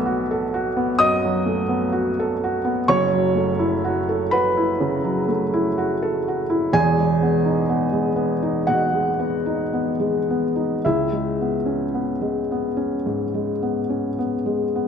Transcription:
0.00 0.97 B1 medium
0.00 1.24 F#3 medium
0.00 1.46 A3 medium
0.00 0.20 B3 medium
0.00 0.96 E5 loud
0.00 0.99 E6 loud
0.06 0.44 F#4 medium
0.31 0.68 A4 medium
0.54 0.92 F#4 medium
0.76 1.15 B3 medium
0.99 1.38 F#2 medium
0.99 2.84 D#5 medium
0.99 2.87 D#6 loud
1.24 1.63 F#3 medium
1.46 1.85 A3 medium
1.69 2.08 B3 medium
1.92 2.31 F#4 medium
2.20 2.56 A4 medium
2.44 2.80 F#4 medium
2.65 2.88 B3 medium
2.88 4.77 F#1 medium
2.88 4.77 F#2 medium
2.88 4.28 C#5 medium
2.88 4.32 C#6 loud
3.13 3.50 F#3 medium
3.35 3.73 A3 medium
3.59 3.98 E4 medium
3.84 4.23 F#4 medium
4.09 4.47 A4 medium
4.31 4.71 F#4 medium
4.31 5.25 B4 medium
4.31 5.29 B5 medium
4.57 4.95 E4 medium
4.80 5.19 C#3 medium
5.04 5.44 F#3 medium
5.28 5.68 A3 medium
5.54 5.93 E4 medium
5.78 6.17 F#4 medium
6.02 6.41 A4 medium
6.28 6.66 F#4 medium
6.50 6.74 E4 medium
6.73 8.64 E1 medium
6.73 8.64 E2 medium
6.73 8.65 G#4 medium
6.73 8.68 G#5 loud
6.98 7.37 G#3 soft
7.22 7.61 B3 soft
7.45 7.85 D#4 medium
7.70 8.09 B3 soft
7.93 8.33 G#3 soft
8.16 8.57 B3 medium
8.43 8.83 D#4 medium
8.67 9.09 B2 soft
8.67 10.78 F#4 medium
8.67 10.81 F#5 medium
8.94 9.35 G#3 soft
9.19 9.62 B3 soft
9.46 9.89 D#4 soft
9.73 10.16 B3 soft
10.00 10.44 G#3 soft
10.30 10.73 B3 soft
10.56 10.83 D#4 soft
10.85 13.03 C#2 medium
10.85 14.15 E4 medium
10.85 14.19 E5 medium
11.13 11.56 G#3 soft
11.41 11.84 B3 soft
11.66 12.10 C#4 soft
11.94 12.38 B3 soft
12.21 12.66 G#3 soft
12.51 12.96 B3 soft
12.77 13.23 C#4 soft
13.06 13.51 G#2 soft
13.34 13.79 G#3 soft
13.62 14.07 B3 soft
13.90 14.34 C#4 soft
14.19 14.62 B3 soft
14.46 14.87 G#3 soft
14.75 14.87 B3 soft

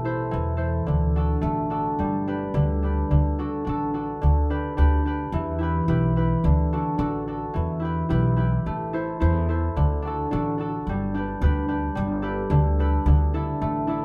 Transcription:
0.00 0.23 A1 medium
0.00 1.41 A3 medium
0.00 1.15 D4 soft
0.00 1.22 G4 soft
0.00 0.11 B4 medium
0.05 0.57 E4 medium
0.05 0.56 A4 soft
0.05 0.57 C5 medium
0.31 0.79 E2 medium
0.31 0.93 E3 medium
0.57 3.18 E4 soft
0.57 1.17 A4 soft
0.57 2.34 C5 medium
0.87 1.34 D2 medium
0.87 2.05 D3 medium
1.16 1.70 D4 medium
1.16 1.70 F#4 soft
1.16 1.71 A4 medium
1.41 1.89 A1 loud
1.41 4.74 A3 medium
1.70 2.27 D4 soft
1.70 2.05 F#4 soft
1.70 3.39 A4 medium
1.99 2.45 G1 medium
1.99 2.61 G3 medium
2.27 2.82 D4 medium
2.27 2.83 G4 medium
2.27 2.84 B4 medium
2.54 3.00 D2 loud
2.54 3.09 D3 medium
2.83 3.38 D4 soft
2.83 3.45 G4 soft
2.83 4.50 B4 soft
3.11 3.57 D2 medium
3.11 4.20 D3 medium
3.39 3.64 D4 medium
3.39 3.66 F#4 medium
3.39 3.69 A4 medium
3.65 4.13 A1 loud
3.65 3.93 D4 medium
3.65 3.94 F#4 medium
3.69 3.94 A4 medium
3.94 4.50 D4 soft
3.94 4.56 F#4 soft
3.94 6.14 A4 soft
4.22 4.68 D2 loud
4.22 5.38 D3 medium
4.50 4.77 D4 medium
4.50 4.77 G4 medium
4.50 4.78 B4 medium
4.77 5.23 D2 loud
4.77 5.05 D4 medium
4.77 5.06 G4 medium
4.77 5.07 B4 medium
5.05 6.72 D4 soft
5.05 5.60 G4 soft
5.05 5.62 B4 medium
5.32 5.78 E2 loud
5.32 6.49 E3 medium
5.59 5.88 E4 medium
5.59 5.89 G4 medium
5.63 5.89 B4 medium
5.88 6.34 B1 loud
5.88 6.16 E4 medium
5.88 6.16 G4 medium
5.88 6.17 B4 medium
6.16 7.79 E4 soft
6.16 6.79 G4 soft
6.16 7.84 B4 medium
6.44 6.90 D2 loud
6.44 7.60 D3 medium
6.73 6.98 D4 medium
6.73 6.98 F#4 soft
6.73 6.99 A4 medium
6.98 7.45 A1 loud
6.98 7.27 D4 medium
6.98 7.27 F#4 medium
6.98 7.28 A4 medium
7.27 10.02 D4 soft
7.27 7.88 F#4 soft
7.27 8.93 A4 soft
7.54 8.01 E2 medium
7.54 8.71 E3 medium
7.80 8.09 E4 medium
7.80 8.09 G4 soft
7.85 8.10 B4 medium
8.09 8.56 B1 loud
8.09 8.36 E4 medium
8.09 8.37 G4 soft
8.09 8.37 B4 medium
8.36 8.93 E4 soft
8.36 10.11 G4 soft
8.36 9.00 B4 medium
8.66 9.11 A1 medium
8.66 11.99 A3 medium
8.93 9.20 E4 medium
8.93 9.20 A4 soft
8.93 9.21 C5 medium
9.20 9.67 E2 loud
9.20 9.48 E4 medium
9.20 9.49 A4 medium
9.20 9.49 C5 medium
9.49 12.10 E4 medium
9.49 10.07 A4 soft
9.49 11.23 C5 medium
9.76 10.22 D2 loud
9.76 10.92 D3 medium
10.02 10.31 D4 medium
10.02 10.32 F#4 medium
10.07 10.32 A4 medium
10.31 10.78 A1 loud
10.31 10.58 D4 medium
10.31 10.59 F#4 medium
10.31 10.60 A4 medium
10.58 11.14 D4 soft
10.58 10.95 F#4 soft
10.58 12.22 A4 medium
10.87 11.32 G1 loud
10.87 11.94 G3 medium
11.14 11.42 D4 medium
11.14 11.42 G4 soft
11.14 11.43 B4 medium
11.42 11.87 D2 loud
11.42 11.68 D4 medium
11.42 11.68 G4 medium
11.42 11.69 B4 medium
11.68 13.33 D4 soft
11.68 12.22 G4 soft
11.68 12.23 B4 medium
11.95 12.42 G1 loud
11.95 12.57 G3 medium
12.22 12.79 G4 medium
12.22 12.80 A4 soft
12.22 12.80 B4 medium
12.50 12.96 D2 loud
12.50 13.06 D3 medium
12.79 14.05 G4 medium
12.79 13.34 A4 medium
12.79 14.05 B4 medium
13.06 13.51 D2 loud
13.06 14.05 D3 medium
13.34 13.87 D4 medium
13.34 13.88 E4 medium
13.34 13.89 A4 medium
13.62 14.05 A1 medium
13.62 14.05 A3 medium
13.87 14.05 D4 medium
13.87 14.05 E4 soft
13.87 14.05 A4 medium

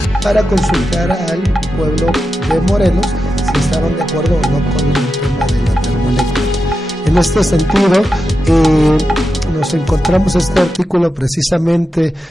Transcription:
0.00 10.76 F#3 medium
0.05 0.74 F#1 loud
0.05 10.76 B3 medium
0.05 10.76 G#4 medium
0.05 2.85 G#4 loud
0.05 kick loud
0.15 low woodblock medium
0.22 closed hi-hat medium
0.57 closed hi-hat medium
0.57 low woodblock soft
0.63 low woodblock medium
0.69 low woodblock medium
0.75 1.10 F#1 medium
0.75 snare loud
0.93 closed hi-hat medium
1.10 low woodblock medium
1.28 closed hi-hat medium
1.45 2.15 F#1 loud
1.45 kick loud
1.55 low woodblock medium
1.63 closed hi-hat medium
1.98 closed hi-hat medium
2.08 low woodblock medium
2.15 snare loud
2.33 closed hi-hat medium
2.43 kick medium
2.43 snare soft
2.50 2.85 F#1 loud
2.50 low woodblock medium
2.68 kick loud
2.68 closed hi-hat medium
2.86 3.55 F#1 loud
2.86 5.66 B4 medium
2.86 kick loud
3.03 closed hi-hat medium
3.03 low woodblock medium
3.38 closed hi-hat medium
3.48 low woodblock medium
3.56 3.90 F#1 medium
3.56 snare loud
3.73 closed hi-hat medium
4.01 low woodblock medium
4.08 closed hi-hat medium
4.26 4.95 F#1 loud
4.26 kick loud
4.44 closed hi-hat medium
4.44 low woodblock medium
4.79 closed hi-hat medium
4.96 snare loud
4.96 low woodblock medium
5.14 closed hi-hat medium
5.24 kick medium
5.24 snare soft
5.32 5.66 F#1 medium
5.41 low woodblock medium
5.49 kick loud
5.49 closed hi-hat medium
5.66 6.36 F#1 loud
5.66 8.46 G#4 loud
5.66 kick loud
5.76 low woodblock medium
5.84 closed hi-hat medium
6.19 closed hi-hat medium
6.19 low woodblock medium
6.37 6.71 F#1 medium
6.37 snare loud
6.54 closed hi-hat medium
6.72 low woodblock medium
6.89 closed hi-hat medium
7.07 7.76 F#1 loud
7.07 kick loud
7.17 low woodblock medium
7.24 closed hi-hat medium
7.59 closed hi-hat medium
7.70 low woodblock medium
7.77 snare loud
7.94 closed hi-hat medium
8.04 kick medium
8.04 snare soft
8.12 8.46 F#1 loud
8.12 low woodblock medium
8.29 kick loud
8.29 closed hi-hat medium
8.47 9.16 F#1 loud
8.47 10.76 B4 medium
8.47 kick loud
8.65 closed hi-hat medium
8.65 low woodblock medium
8.99 closed hi-hat medium
9.10 low woodblock medium
9.17 9.51 F#1 medium
9.17 snare loud
9.35 closed hi-hat medium
9.62 low woodblock medium
9.70 closed hi-hat medium
9.87 10.57 F#1 loud
9.87 kick loud
10.05 closed hi-hat medium
10.05 low woodblock medium
10.15 kick medium
10.40 closed hi-hat medium
10.58 snare loud
10.58 low woodblock medium

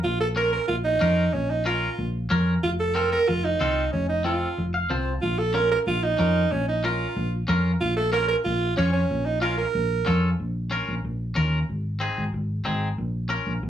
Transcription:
0.04 0.56 A#1 medium
0.04 0.19 F4 medium
0.20 0.28 A4 medium
0.36 0.59 C#4 medium
0.36 0.59 F4 medium
0.36 0.52 A#4 medium
0.36 0.60 A#4 medium
0.52 0.68 A#4 medium
0.68 0.95 A#1 medium
0.68 0.76 F4 medium
0.84 1.35 D#4 medium
1.01 1.27 F2 medium
1.01 1.24 C#4 medium
1.01 1.24 F4 medium
1.01 1.24 A#4 medium
1.33 1.86 A#1 medium
1.33 1.52 C#4 medium
1.50 1.66 D#4 medium
1.65 1.88 C#4 medium
1.65 1.89 F4 medium
1.65 2.11 F4 medium
1.65 1.89 A#4 medium
1.98 2.24 A#1 medium
2.30 2.57 F2 medium
2.30 2.53 C#4 medium
2.30 2.53 F4 medium
2.30 2.54 A#4 medium
2.63 3.15 F1 medium
2.63 2.70 F4 medium
2.79 2.97 A4 loud
2.95 3.18 C4 medium
2.95 3.18 F4 medium
2.95 3.18 A4 medium
2.95 3.11 A#4 medium
3.12 3.30 A#4 loud
3.28 3.54 F1 medium
3.28 3.46 F4 loud
3.44 3.92 D#4 medium
3.61 3.86 C2 medium
3.61 3.83 C4 medium
3.61 3.83 F4 medium
3.61 3.84 A4 medium
3.92 4.45 F1 medium
3.92 4.08 C#4 medium
4.09 4.24 D#4 medium
4.24 4.48 C4 medium
4.24 4.70 F4 medium
4.24 4.48 F4 medium
4.24 4.48 A4 medium
4.58 4.84 F1 medium
4.74 4.89 F5 medium
4.90 5.16 C2 medium
4.90 5.12 C4 medium
4.90 5.13 F4 medium
4.90 5.13 C5 medium
4.90 5.20 A5 medium
5.22 5.74 A#1 medium
5.22 5.40 F4 medium
5.38 5.57 A4 medium
5.54 5.77 C#4 medium
5.54 5.77 F4 medium
5.54 5.77 A#4 medium
5.54 5.71 A#4 medium
5.71 5.78 A#4 medium
5.87 6.13 A#1 medium
5.87 6.05 F4 loud
6.03 6.53 D#4 medium
6.19 6.45 F2 medium
6.19 6.42 C#4 medium
6.19 6.42 F4 soft
6.19 6.42 A#4 medium
6.52 7.03 A#1 medium
6.52 6.68 C#4 medium
6.68 6.86 D#4 medium
6.84 7.06 C#4 medium
6.84 7.32 F4 medium
6.84 7.07 F4 medium
6.84 7.07 A#4 medium
7.16 7.42 A#1 medium
7.48 7.74 F2 medium
7.48 7.71 C#4 medium
7.48 7.71 F4 medium
7.48 7.71 A#4 medium
7.81 8.33 A#1 medium
7.81 7.96 F4 medium
7.97 8.12 A4 medium
8.12 8.36 C#4 medium
8.12 8.36 F4 medium
8.12 8.28 A#4 loud
8.12 8.36 A#4 medium
8.28 8.36 A#4 medium
8.44 8.71 A#1 medium
8.44 8.75 F4 loud
8.77 9.04 F2 medium
8.77 8.92 C#4 medium
8.77 9.00 C#4 medium
8.77 9.00 F4 medium
8.77 9.01 C#5 medium
8.93 9.27 C#4 medium
9.11 9.62 A#1 medium
9.25 9.41 D#4 medium
9.41 9.64 C#4 medium
9.41 9.57 F4 medium
9.41 9.65 F4 medium
9.41 9.65 A#4 medium
9.58 10.19 A#4 medium
9.75 10.00 A#1 medium
10.06 10.33 F2 medium
10.06 10.29 C#4 medium
10.06 10.29 F4 medium
10.06 10.29 A4 medium
10.40 10.78 A#1 medium
10.71 10.94 C#4 medium
10.71 10.94 F4 medium
10.71 10.94 A#4 medium
10.88 11.01 A#1 medium
11.04 11.30 A#1 medium
11.35 11.62 D#2 medium
11.35 11.58 C#4 medium
11.35 11.59 F4 medium
11.35 11.59 A#4 medium
11.69 12.08 G#1 medium
12.00 12.23 C4 medium
12.00 12.23 D#4 medium
12.00 12.24 G#4 medium
12.18 12.30 G#1 medium
12.34 12.59 G#1 medium
12.65 12.92 G#1 medium
12.65 12.88 C4 medium
12.65 12.88 D#4 medium
12.65 12.88 G#4 medium
12.98 13.37 A#1 medium
13.29 13.52 C#4 medium
13.29 13.53 F4 medium
13.29 13.53 A#4 medium
13.47 13.59 A#1 medium
13.63 13.69 A#1 medium

